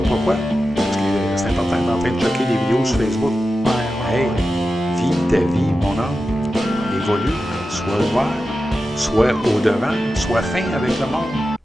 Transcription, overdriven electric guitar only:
X:1
M:4/4
L:1/8
Q:"Swing" 1/4=83
K:Dm
V:1 name="Overdriven electric guitar"
[D,A,D] [D,A,] [G,DG]2 [F,CF]2 [CGc]2 | [A,EA]2 [D,A,D]2 [F,CF]4 | [D,A,]2 [D,=B,] [D,A,] [D,A,]2 [D,B,] [D,A,] | [D,A,]2 [D,=B,] [D,A,] [D,A,]2 [D,B,] [D,A,] |]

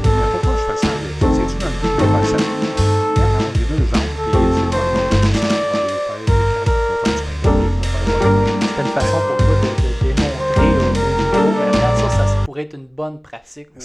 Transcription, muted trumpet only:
X:1
M:4/4
L:1/16
Q:"Swing 16ths" 1/4=77
K:Gm
V:1 name="Muted trumpet"
A2 A3 z4 A3 z2 A2- | A2 z3 A3 c3 d4 z | B2 B3 z4 B3 z2 c2- | c2 z3 c3 B3 d4 z |]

